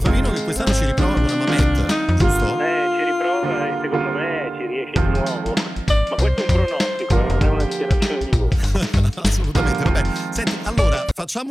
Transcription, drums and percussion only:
0.06 kick, closed hi-hat
0.25 closed hi-hat
0.36 closed hi-hat, tambourine
0.56 closed hi-hat
0.67 snare, clap, closed hi-hat, tambourine
0.86 closed hi-hat
0.98 kick, closed hi-hat, tambourine
1.17 closed hi-hat
1.29 closed hi-hat, tambourine
1.47 snare, closed hi-hat
1.59 kick, closed hi-hat, tambourine
1.78 closed hi-hat
1.89 snare, clap, closed hi-hat, tambourine
2.09 closed hi-hat
2.20 kick, closed hi-hat, tambourine
2.40 closed hi-hat
4.96 kick, closed hi-hat
5.15 closed hi-hat
5.26 closed hi-hat, tambourine
5.46 closed hi-hat
5.57 snare, closed hi-hat, tambourine
5.76 closed hi-hat
5.88 kick, closed hi-hat, tambourine
6.07 closed hi-hat
6.19 closed hi-hat, tambourine
6.38 snare, closed hi-hat
6.49 kick, closed hi-hat, tambourine
6.68 closed hi-hat
6.80 snare, closed hi-hat, tambourine
6.99 closed hi-hat
7.10 kick, closed hi-hat, tambourine
7.30 closed hi-hat
7.41 kick, closed hi-hat
7.60 closed hi-hat
7.71 closed hi-hat, tambourine
7.91 kick, closed hi-hat
8.02 snare, closed hi-hat, tambourine
8.21 closed hi-hat
8.33 kick, closed hi-hat, tambourine
8.52 kick, closed hi-hat
8.64 closed hi-hat, tambourine
8.83 snare, closed hi-hat
8.94 kick, closed hi-hat, tambourine
9.13 closed hi-hat
9.25 snare, closed hi-hat, tambourine
9.44 closed hi-hat
9.55 kick, closed hi-hat, tambourine
9.75 closed hi-hat
9.86 kick, closed hi-hat
10.05 closed hi-hat
10.16 closed hi-hat, tambourine
10.36 closed hi-hat
10.47 snare, closed hi-hat, tambourine
10.66 closed hi-hat
10.78 kick, closed hi-hat, tambourine
10.97 closed hi-hat

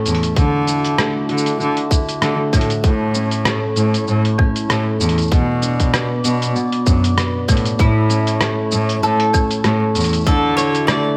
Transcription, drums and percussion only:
0.06 closed hi-hat, cabasa
0.15 closed hi-hat
0.23 closed hi-hat, cabasa
0.36 kick, closed hi-hat, cabasa
0.67 closed hi-hat, cabasa
0.85 closed hi-hat, cabasa
0.98 cross-stick, closed hi-hat, cabasa, claves
1.29 closed hi-hat
1.37 cabasa
1.46 closed hi-hat, cabasa
1.60 cabasa
1.77 closed hi-hat
1.91 kick, cabasa
2.09 closed hi-hat, cabasa
2.22 cross-stick, closed hi-hat, cabasa
2.53 kick, closed hi-hat, cabasa, claves
2.61 closed hi-hat
2.70 closed hi-hat, cabasa
2.84 kick, closed hi-hat, cabasa
3.14 cabasa
3.31 closed hi-hat, cabasa
3.45 cross-stick, closed hi-hat, cabasa
3.76 closed hi-hat, cabasa
3.94 closed hi-hat, cabasa
4.07 cabasa
4.25 closed hi-hat
4.38 kick, claves
4.56 closed hi-hat, cabasa
4.70 cross-stick, closed hi-hat, cabasa
5.00 cabasa
5.09 closed hi-hat
5.18 closed hi-hat, cabasa
5.21 cabasa
5.27 cabasa
5.32 kick, closed hi-hat, cabasa
5.62 closed hi-hat, cabasa
5.80 kick, closed hi-hat, cabasa
5.94 cross-stick, closed hi-hat, cabasa, claves
6.24 closed hi-hat, cabasa
6.42 closed hi-hat, cabasa
6.56 cabasa
6.72 closed hi-hat
6.86 kick, cabasa
7.04 closed hi-hat, cabasa
7.18 cross-stick, closed hi-hat, cabasa
7.48 kick, closed hi-hat, cabasa, claves
7.57 closed hi-hat
7.65 closed hi-hat, cabasa
7.79 kick, closed hi-hat, cabasa
8.10 closed hi-hat, cabasa
8.27 closed hi-hat, cabasa
8.41 cross-stick, closed hi-hat, cabasa
8.71 cabasa
8.89 closed hi-hat, cabasa
9.03 cabasa
9.20 closed hi-hat
9.34 kick, cabasa, claves
9.51 closed hi-hat, cabasa
9.64 cross-stick, closed hi-hat, cabasa
9.95 closed hi-hat, cabasa
10.00 cabasa
10.04 closed hi-hat, cabasa
10.08 cabasa
10.13 closed hi-hat, cabasa
10.17 cabasa
10.20 cabasa
10.24 kick, closed hi-hat, cabasa
10.27 cabasa
10.58 closed hi-hat, cabasa
10.75 closed hi-hat, cabasa
10.88 cross-stick, closed hi-hat, cabasa, claves

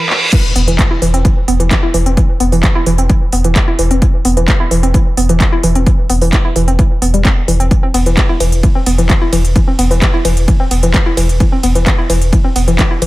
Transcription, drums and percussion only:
0.10 clap
0.33 kick, closed hi-hat, crash
0.56 open hi-hat
0.68 closed hi-hat
0.79 kick, clap, closed hi-hat
1.02 open hi-hat
1.14 closed hi-hat
1.25 kick, closed hi-hat
1.48 open hi-hat
1.60 closed hi-hat
1.71 kick, clap, closed hi-hat
1.94 open hi-hat
2.06 closed hi-hat
2.17 kick, closed hi-hat
2.40 open hi-hat
2.52 open hi-hat
2.63 kick, clap, closed hi-hat
2.86 open hi-hat
2.98 closed hi-hat
3.10 kick, closed hi-hat
3.32 open hi-hat
3.44 closed hi-hat
3.56 kick, clap, closed hi-hat
3.79 open hi-hat
3.91 closed hi-hat
4.02 kick, closed hi-hat
4.25 open hi-hat
4.37 closed hi-hat
4.48 kick, clap, closed hi-hat
4.71 open hi-hat
4.83 closed hi-hat
4.94 kick, closed hi-hat
5.17 open hi-hat
5.29 closed hi-hat
5.40 kick, clap, closed hi-hat
5.63 open hi-hat
5.75 closed hi-hat
5.87 kick, closed hi-hat
6.10 open hi-hat
6.21 open hi-hat
6.33 kick, clap, closed hi-hat
6.56 open hi-hat
6.68 closed hi-hat
6.79 kick, closed hi-hat
7.02 open hi-hat
7.14 closed hi-hat
7.25 kick, clap, closed hi-hat
7.48 open hi-hat
7.60 closed hi-hat
7.71 kick, closed hi-hat
7.94 open hi-hat, ride
8.06 closed hi-hat
8.17 kick, clap, closed hi-hat
8.40 open hi-hat, ride
8.52 closed hi-hat
8.63 kick, closed hi-hat
8.86 open hi-hat, ride
8.98 closed hi-hat
9.10 kick, clap, closed hi-hat
9.33 open hi-hat, ride
9.45 closed hi-hat
9.56 kick, closed hi-hat
9.79 open hi-hat, ride
9.91 open hi-hat
10.02 kick, clap, closed hi-hat
10.25 open hi-hat, ride
10.37 closed hi-hat
10.48 kick, closed hi-hat
10.71 open hi-hat, ride
10.83 closed hi-hat
10.94 kick, clap, closed hi-hat
11.17 open hi-hat, ride
11.29 closed hi-hat
11.40 kick, closed hi-hat
11.63 open hi-hat, ride
11.75 closed hi-hat
11.86 kick, clap, closed hi-hat
12.10 open hi-hat, ride
12.22 closed hi-hat
12.33 kick, closed hi-hat
12.56 open hi-hat, ride
12.68 closed hi-hat
12.79 kick, clap, closed hi-hat
13.02 open hi-hat, ride

